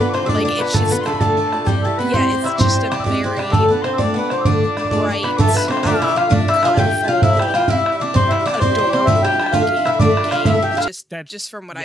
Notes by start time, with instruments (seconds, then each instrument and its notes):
0.00 bouzouki B3, steel-string acoustic guitar D4 F4 A4 D5, accordion B4, bagpipes B5, bodhran
0.09 steel-string acoustic guitar D4, accordion C5, bagpipes D6
0.14 bouzouki C4, steel-string acoustic guitar F4 A4 D5, bagpipes C6, bodhran
0.26 bouzouki D4, accordion D5, steel-string acoustic guitar D5, bagpipes D6 E6, bodhran
0.30 steel-string acoustic guitar D3 A3 D4 F4 A4
0.43 steel-string acoustic guitar D4 F4 A4, bouzouki D4, accordion D5, bodhran
0.48 steel-string acoustic guitar D5
0.58 bouzouki B3, steel-string acoustic guitar D4 F4 A4 D5, accordion B4, bagpipes B5, bodhran
0.73 steel-string acoustic guitar D3 A3 D4 F4 A4 D5, bouzouki A3, accordion A4, bagpipes A5, bodhran
0.90 bouzouki B3, steel-string acoustic guitar D4 F4 A4 D5, accordion B4, bagpipes B5, bodhran
1.01 accordion A4, bagpipes C6
1.06 bouzouki A3, steel-string acoustic guitar D4 F4 A4 D5, bodhran
1.10 bagpipes B5, bodhran
1.18 steel-string acoustic guitar D3 D4 F4 A4 D5, bouzouki A3, accordion A4, bagpipes A5, bodhran
1.22 steel-string acoustic guitar A3
1.37 steel-string acoustic guitar D4 F4 A4 D5, bodhran
1.53 steel-string acoustic guitar D4 F4 A4 D5, bodhran
1.66 bouzouki G3, steel-string acoustic guitar C4 E4 G4 D5, accordion G4, bagpipes G5, bodhran
1.82 bouzouki A3, accordion A4, steel-string acoustic guitar D5, bagpipes A5, bodhran
1.86 steel-string acoustic guitar E4 G4
1.97 bouzouki B3, steel-string acoustic guitar C4 E4 G4 D5, accordion B4, bagpipes B5
2.12 bouzouki C4, steel-string acoustic guitar C4 E4 G4 D5, accordion C5, bagpipes C6, bodhran
2.30 steel-string acoustic guitar C4 E4 G4 D5, bodhran
2.44 bouzouki E4, steel-string acoustic guitar G4 D5, accordion E5, bagpipes E5, bodhran
2.48 steel-string acoustic guitar E4
2.56 bouzouki C4, steel-string acoustic guitar C4 E4 G4, accordion C5, bagpipes C6 D6
2.61 steel-string acoustic guitar D5, bodhran
2.76 steel-string acoustic guitar E4 G4 D5, bodhran
2.90 steel-string acoustic guitar C4 E4 G4 D5, bouzouki D4, accordion D5, bagpipes D6, bodhran
3.00 bagpipes E6, bodhran
3.04 steel-string acoustic guitar C4 E4 G4 D5, bouzouki D4, accordion D5, bagpipes D6, bodhran
3.23 steel-string acoustic guitar C4 E4 G4 D5, bouzouki C4, accordion C5, bodhran
3.37 bouzouki D4, steel-string acoustic guitar E4 G4 D5, accordion D5, bodhran
3.50 steel-string acoustic guitar D3 A3 D4 F4, bouzouki A3, accordion A4, bagpipes A5, bodhran
3.54 steel-string acoustic guitar A4 D5
3.69 bouzouki B3, steel-string acoustic guitar F4 A4 D5, accordion B4, bodhran
3.73 steel-string acoustic guitar D4
3.82 bouzouki C4, steel-string acoustic guitar D4 F4, accordion C5, bagpipes C6, bodhran
3.86 steel-string acoustic guitar A4 D5
3.93 bagpipes E6
3.98 steel-string acoustic guitar D3 A3 D4 F4 A4 D5, bouzouki D4, accordion D5, bagpipes D6, bodhran
4.14 bouzouki B3, steel-string acoustic guitar D4 F4 A4, accordion B4
4.19 steel-string acoustic guitar D5
4.30 bouzouki C4, steel-string acoustic guitar D4 F4 A4 D5, accordion C5, bodhran
4.41 bagpipes D6 E6
4.45 steel-string acoustic guitar D3 A3 D4 F4 A4 D5, bouzouki D4, accordion D5, bodhran
4.62 steel-string acoustic guitar D4 F4 A4 D5, bodhran
4.77 steel-string acoustic guitar D4 F4 A4 D5, bodhran
4.85 bodhran
4.91 steel-string acoustic guitar D3 A3 D4 F4 A4 D5, bodhran
5.09 steel-string acoustic guitar D4 F4 A4 D5, bodhran
5.23 bouzouki B3, steel-string acoustic guitar D4 F4 A4 D5, accordion B4, bagpipes B5, bodhran
5.37 steel-string acoustic guitar D3 A3 D4 F4 A4 E5, bouzouki A3, accordion A4, bagpipes D6, bodhran
5.41 bagpipes A5
5.48 steel-string acoustic guitar D4 F4 A4 E5
5.54 bouzouki B3, accordion B4, bagpipes B5, bodhran
5.63 steel-string acoustic guitar D4 F4 A4 E5
5.68 bouzouki C4, steel-string acoustic guitar D4 F4 A4, accordion C5, bagpipes C6 D6, bodhran
5.73 steel-string acoustic guitar E5, bodhran
5.83 steel-string acoustic guitar D3 A3 D4 F4 E5, bouzouki D4, accordion D5, bagpipes D6, bodhran
5.87 steel-string acoustic guitar A4
5.93 steel-string acoustic guitar D4 F4 A4 E5
6.02 bouzouki E4, accordion E5, bodhran
6.08 steel-string acoustic guitar D4 F4 A4 E5
6.15 steel-string acoustic guitar D4 F4 A4 E5, bouzouki F4, accordion F5, bagpipes F5, bodhran
6.29 steel-string acoustic guitar D3 A3 D4 F4 A4 E5, bouzouki D4, accordion D5, bagpipes D6, bodhran
6.39 steel-string acoustic guitar D4 F4 A4 E5
6.48 bouzouki E4, accordion E5, bagpipes E5, bodhran
6.55 steel-string acoustic guitar D4 F4 A4 E5
6.62 steel-string acoustic guitar D4 F4 A4 E5, bouzouki F4, accordion F5, bodhran
6.74 steel-string acoustic guitar D3 A3 D4 F4, bagpipes G5 A5, bodhran
6.78 bouzouki G4, steel-string acoustic guitar A4 E5, accordion G5
6.86 steel-string acoustic guitar D4 A4 E5
6.94 bodhran
7.02 steel-string acoustic guitar D4 F4 A4 E5, bagpipes A5
7.08 steel-string acoustic guitar D4 F4 A4 E5, bouzouki F4, bagpipes F5, accordion F5
7.19 bouzouki E4, bagpipes E5 G5, bodhran
7.24 steel-string acoustic guitar C4 E4 G4 D5, accordion E5
7.33 steel-string acoustic guitar E4 G4 D5, bouzouki A4
7.39 bouzouki G4, accordion G5, bagpipes G5, bodhran
7.48 steel-string acoustic guitar E4 G4 D5
7.54 steel-string acoustic guitar C4 E4 G4 D5, bouzouki F4, accordion F5, bodhran
7.60 bodhran
7.68 steel-string acoustic guitar C4 E4 G4 D5, bouzouki E4, accordion E5, bagpipes E5, bodhran
7.77 steel-string acoustic guitar E4 G4 D5
7.86 bodhran
7.92 steel-string acoustic guitar E4 G4 D5
7.98 steel-string acoustic guitar C4 E4, bouzouki D4, accordion D5 E5
8.02 steel-string acoustic guitar G4 D5, bagpipes D6
8.14 steel-string acoustic guitar C4 E4 G4 D5, bouzouki C4, accordion C5, bagpipes C6, bodhran
8.23 steel-string acoustic guitar E4 G4 D5
8.29 bouzouki E4, accordion E5, bagpipes E5, bodhran
8.39 steel-string acoustic guitar E4 G4 D5, bagpipes E6
8.45 steel-string acoustic guitar C4 E4 G4, bouzouki D4, accordion D5, bagpipes D6, bodhran
8.49 steel-string acoustic guitar D5
8.59 steel-string acoustic guitar C4 E4 G4, bouzouki C4, accordion C5, bagpipes C6, bodhran
8.64 steel-string acoustic guitar D5
8.69 steel-string acoustic guitar E4 G4 D5
8.79 bouzouki D4
8.84 steel-string acoustic guitar E4 G4 D5
8.90 steel-string acoustic guitar C4, bouzouki C4, accordion C5, bagpipes D6, bodhran
8.94 steel-string acoustic guitar E4 G4 D5, bagpipes C6
9.05 steel-string acoustic guitar D3 A3 D4 F4, bouzouki E4, accordion E5, bagpipes E5, bodhran
9.10 steel-string acoustic guitar A4 E5
9.15 steel-string acoustic guitar D4 F4 A4 E5
9.23 bouzouki G4, accordion G5, bagpipes G5, bodhran
9.32 steel-string acoustic guitar D4 F4 A4 E5
9.39 steel-string acoustic guitar D4 F4 A4 E5, bagpipes A5, bodhran
9.46 accordion G5, bagpipes G5, bodhran
9.52 steel-string acoustic guitar D3 A3 D4 F4 A4 E5, bouzouki F4, accordion F5, bagpipes F5, bodhran
9.61 steel-string acoustic guitar D4 F4 A4 E5
9.76 steel-string acoustic guitar D4 F4 A4 E5
9.85 steel-string acoustic guitar D4 F4 A4 E5, bouzouki E4, accordion E5, bagpipes E5, bodhran
9.99 steel-string acoustic guitar D3 A3 D4 F4 A4 E5, bouzouki D4, accordion D5, bagpipes D6, bodhran
10.09 steel-string acoustic guitar D4 F4 A4 E5
10.17 bodhran
10.24 steel-string acoustic guitar D4 F4 A4 E5
10.31 steel-string acoustic guitar D4 F4 A4 E5, bouzouki F4, accordion F5, bagpipes F5, bodhran
10.45 steel-string acoustic guitar D3 A3 D4 F4 A4 E5, bouzouki E4, bagpipes E5, accordion E5, bodhran
10.54 steel-string acoustic guitar D4 F4 A4 E5
10.62 bouzouki G4, accordion G5, bodhran
10.71 steel-string acoustic guitar D4 F4 A4 E5
10.76 steel-string acoustic guitar D4 F4 A4, bouzouki F4, accordion F5, bagpipes F5, bodhran
10.81 steel-string acoustic guitar E5